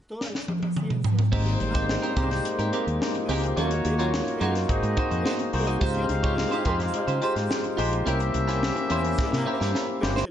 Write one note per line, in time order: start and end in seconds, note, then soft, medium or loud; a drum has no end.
0.21 snare medium
0.35 snare medium
0.48 high tom medium
0.63 high tom medium
0.76 mid tom medium
0.90 mid tom medium
1.04 floor tom loud
1.19 floor tom loud
1.32 1.56 G#1 medium
1.32 3.25 G3 medium
1.32 1.64 G#3 medium
1.32 1.64 A#3 medium
1.32 1.58 C4 medium
1.32 3.25 D#4 medium
1.32 1.64 D#4 medium
1.32 1.64 G4 medium
1.32 1.59 G4 medium
1.32 1.59 A#4 medium
1.32 3.25 C5 medium
1.32 1.65 C5 medium
1.32 kick loud
1.32 crash medium
1.46 closed hi-hat soft
1.60 1.96 G#1 medium
1.60 muted clean electric guitar stroke soft
1.60 closed hi-hat medium
1.74 2.06 G#3 medium
1.74 2.06 A#3 medium
1.74 1.85 C4 medium
1.74 2.06 D#4 medium
1.74 2.06 G4 medium
1.74 1.85 G4 medium
1.74 1.84 C5 medium
1.74 2.07 C5 loud
1.74 kick medium
1.74 snare soft
1.74 closed hi-hat medium
1.88 muted clean electric guitar stroke soft
1.88 snare loud
2.02 2.13 C4 medium
2.02 2.13 G4 medium
2.02 2.13 A#4 medium
2.02 closed hi-hat soft
2.16 2.40 C2 medium
2.16 2.59 G#3 medium
2.16 2.59 A#3 medium
2.16 2.29 C4 medium
2.16 2.59 D#4 medium
2.16 2.59 G4 medium
2.16 2.30 G4 medium
2.16 2.24 A#4 medium
2.16 2.29 A#4 loud
2.16 kick medium
2.16 closed hi-hat medium
2.24 2.62 C5 medium
2.30 muted clean electric guitar stroke soft
2.30 snare soft
2.30 closed hi-hat medium
2.45 muted clean electric guitar stroke soft
2.45 muted fretless electric bass stroke soft
2.45 closed hi-hat medium
2.59 2.70 G#2 loud
2.59 2.70 C4 soft
2.59 2.69 G4 medium
2.59 2.69 A#4 medium
2.59 closed hi-hat medium
2.72 3.15 G#3 medium
2.72 3.15 A#3 medium
2.72 2.85 C4 medium
2.72 3.15 D#4 medium
2.72 3.15 G4 medium
2.72 2.86 G4 medium
2.72 2.86 A#4 medium
2.72 3.15 D#5 medium
2.72 closed hi-hat medium
2.87 2.99 D#2 medium
2.87 muted clean electric guitar stroke soft
2.87 closed hi-hat soft
3.01 muted clean electric guitar stroke soft
3.01 snare medium
3.15 muted clean electric guitar stroke soft
3.15 closed hi-hat soft
3.28 3.52 C#2 medium
3.28 3.50 A#3 medium
3.28 3.42 C4 medium
3.28 3.50 D#4 medium
3.28 3.50 G4 medium
3.28 3.42 G4 medium
3.28 3.50 G#4 medium
3.28 3.42 A#4 medium
3.28 3.50 C5 medium
3.28 open hi-hat medium
3.43 muted clean electric guitar stroke soft
3.43 closed hi-hat medium
3.56 3.80 D#2 medium
3.56 3.70 F#3 medium
3.56 3.88 A#3 medium
3.56 4.40 A#3 medium
3.56 3.70 C#4 medium
3.56 3.88 D#4 medium
3.56 3.89 F4 medium
3.56 3.70 F4 medium
3.56 4.40 F#4 medium
3.56 3.89 F#4 medium
3.56 4.40 C#5 medium
3.56 3.89 C#5 medium
3.56 closed hi-hat medium
3.71 muted clean electric guitar stroke soft
3.71 closed hi-hat soft
3.85 4.20 D#2 medium
3.85 muted clean electric guitar stroke soft
3.85 closed hi-hat medium
3.98 4.10 F#3 medium
3.98 4.30 A#3 medium
3.98 4.09 C#4 medium
3.98 4.31 D#4 medium
3.98 4.09 F4 medium
3.98 4.31 F4 medium
3.98 4.31 F#4 medium
3.98 4.31 C#5 medium
3.98 closed hi-hat medium
4.14 snare loud
4.27 muted clean electric guitar stroke soft
4.27 closed hi-hat medium
4.41 4.64 F#2 medium
4.41 4.54 F#3 medium
4.41 4.68 A#3 medium
4.41 4.54 C#4 medium
4.41 4.68 D#4 medium
4.41 4.69 F4 medium
4.41 4.68 F#4 medium
4.41 4.54 F#4 medium
4.41 4.70 C#5 medium
4.41 closed hi-hat medium
4.55 muted clean electric guitar stroke soft
4.55 snare soft
4.55 closed hi-hat soft
4.69 4.81 G#1 medium
4.69 4.92 A#3 medium
4.69 5.52 C4 medium
4.69 4.92 D#4 medium
4.69 4.92 F#4 medium
4.69 5.52 G#4 medium
4.69 4.92 G#4 medium
4.69 4.92 C5 loud
4.69 5.52 D#5 medium
4.69 muted clean electric guitar stroke soft
4.69 kick medium
4.69 closed hi-hat medium
4.83 4.95 G#2 loud
4.83 muted clean electric guitar stroke soft
4.83 closed hi-hat soft
4.97 5.39 A#3 medium
4.97 5.10 D#4 medium
4.97 5.39 D#4 medium
4.97 5.40 F#4 medium
4.97 5.10 F#4 medium
4.97 5.40 G#4 medium
4.97 5.40 C5 medium
4.97 5.10 C5 medium
4.97 kick medium
4.97 closed hi-hat medium
5.11 5.23 F2 medium
5.11 5.22 D#4 soft
5.11 5.22 F#4 medium
5.11 5.21 C5 medium
5.11 closed hi-hat soft
5.25 5.38 D#4 medium
5.25 5.38 F#4 medium
5.25 5.39 C5 medium
5.25 snare loud
5.39 muted clean electric guitar stroke soft
5.39 closed hi-hat soft
5.53 5.77 C2 medium
5.53 5.74 A#3 medium
5.53 5.75 D#4 medium
5.53 5.75 F#4 medium
5.53 5.75 G#4 medium
5.53 5.75 C5 medium
5.53 muted clean electric guitar stroke soft
5.53 open hi-hat medium
5.67 5.78 D#4 soft
5.67 5.78 F#4 soft
5.67 5.77 D#5 medium
5.67 closed hi-hat medium
5.81 6.05 C#2 medium
5.81 6.13 G#3 medium
5.81 7.74 C4 medium
5.81 6.13 D#4 medium
5.81 6.07 F4 medium
5.81 6.13 F4 medium
5.81 6.08 G4 medium
5.81 6.14 G4 medium
5.81 7.74 G#4 medium
5.81 6.14 C5 medium
5.81 6.08 C5 medium
5.81 7.74 F5 medium
5.81 kick loud
5.81 closed hi-hat medium
5.95 closed hi-hat soft
6.09 6.44 C#2 medium
6.09 muted clean electric guitar stroke soft
6.09 closed hi-hat medium
6.23 6.55 G#3 medium
6.23 6.55 D#4 medium
6.23 6.55 F4 medium
6.23 6.34 F4 medium
6.23 6.34 G4 medium
6.23 6.56 G4 medium
6.23 6.56 C5 medium
6.23 6.33 C#5 medium
6.23 kick medium
6.23 closed hi-hat soft
6.38 muted clean electric guitar stroke soft
6.38 snare medium
6.51 6.62 F4 medium
6.51 6.62 G4 medium
6.51 6.61 C5 medium
6.51 closed hi-hat soft
6.65 6.89 F2 medium
6.65 7.08 G#3 medium
6.65 7.08 D#4 medium
6.65 6.78 F4 medium
6.65 7.08 F4 medium
6.65 6.78 G4 medium
6.65 7.08 G4 medium
6.65 7.08 C5 medium
6.65 6.78 C5 loud
6.65 kick medium
6.65 closed hi-hat medium
6.80 muted clean electric guitar stroke medium
6.80 snare soft
6.80 closed hi-hat soft
6.93 muted fretless electric bass stroke soft
6.93 muted clean electric guitar stroke soft
6.93 closed hi-hat medium
7.08 7.19 C#3 loud
7.08 7.19 F4 medium
7.08 7.18 G4 medium
7.08 7.18 C5 medium
7.08 closed hi-hat medium
7.22 7.64 G#3 medium
7.22 7.64 D#4 medium
7.22 7.34 F4 medium
7.22 7.64 F4 medium
7.22 7.64 G4 medium
7.22 7.35 G4 medium
7.22 7.64 C5 medium
7.22 7.35 C5 medium
7.22 closed hi-hat medium
7.36 7.48 G#2 medium
7.36 muted clean electric guitar stroke soft
7.36 snare soft
7.36 closed hi-hat soft
7.50 muted clean electric guitar stroke soft
7.50 snare medium
7.64 muted clean electric guitar stroke soft
7.64 closed hi-hat soft
7.77 8.02 A#1 medium
7.77 7.99 G#3 medium
7.77 7.99 D#4 medium
7.77 7.90 F4 medium
7.77 7.99 F4 medium
7.77 7.91 G4 medium
7.77 7.99 G4 medium
7.77 8.00 C5 medium
7.77 7.91 C5 medium
7.77 open hi-hat medium
7.92 muted clean electric guitar stroke soft
7.92 closed hi-hat medium
8.06 8.30 C2 medium
8.06 8.38 A#3 medium
8.06 8.19 C#4 medium
8.06 8.38 C#4 medium
8.06 9.99 C#4 medium
8.06 8.19 E4 medium
8.06 8.38 E4 medium
8.06 8.38 G4 medium
8.06 9.99 A#4 medium
8.06 8.19 A#4 medium
8.06 8.38 C5 medium
8.06 9.99 E5 medium
8.06 closed hi-hat medium
8.20 muted clean electric guitar stroke soft
8.20 closed hi-hat soft
8.34 8.69 C2 medium
8.34 muted clean electric guitar stroke soft
8.34 closed hi-hat medium
8.48 8.80 A#3 medium
8.48 8.80 C#4 medium
8.48 8.59 C#4 soft
8.48 8.80 E4 medium
8.48 8.58 E4 medium
8.48 8.80 G4 medium
8.48 8.58 A#4 medium
8.48 8.80 C5 medium
8.48 snare soft
8.48 closed hi-hat medium
8.63 snare medium
8.76 muted clean electric guitar stroke medium
8.76 closed hi-hat soft
8.90 9.14 E2 medium
8.90 9.32 A#3 medium
8.90 9.03 C#4 medium
8.90 9.32 C#4 medium
8.90 9.33 E4 medium
8.90 9.03 E4 medium
8.90 9.33 G4 medium
8.90 9.33 C5 medium
8.90 9.04 C5 medium
8.90 closed hi-hat medium
9.04 muted clean electric guitar stroke soft
9.04 closed hi-hat soft
9.18 muted clean electric guitar stroke soft
9.18 kick medium
9.18 snare medium
9.32 9.44 C3 loud
9.32 muted clean electric guitar stroke soft
9.32 snare medium
9.46 9.88 A#3 medium
9.46 9.59 C#4 medium
9.46 9.88 C#4 medium
9.46 9.89 E4 medium
9.46 9.59 E4 medium
9.46 9.89 G4 medium
9.46 9.59 A#4 medium
9.46 9.89 C5 medium
9.60 9.72 G2 medium
9.60 9.71 C#4 soft
9.60 9.71 E4 medium
9.60 9.70 A#4 medium
9.60 snare medium
9.74 9.87 C#4 medium
9.74 9.88 E4 medium
9.74 9.87 A#4 medium
9.74 snare medium
9.89 muted clean electric guitar stroke soft
10.02 10.25 G1 medium
10.02 10.23 A#3 medium
10.02 10.24 C#4 medium
10.02 10.24 E4 medium
10.02 10.24 G4 medium
10.02 10.24 C5 medium
10.02 muted clean electric guitar stroke soft
10.02 snare medium
10.16 10.25 C#4 soft
10.16 10.25 E4 soft
10.16 10.25 C5 medium
10.16 snare medium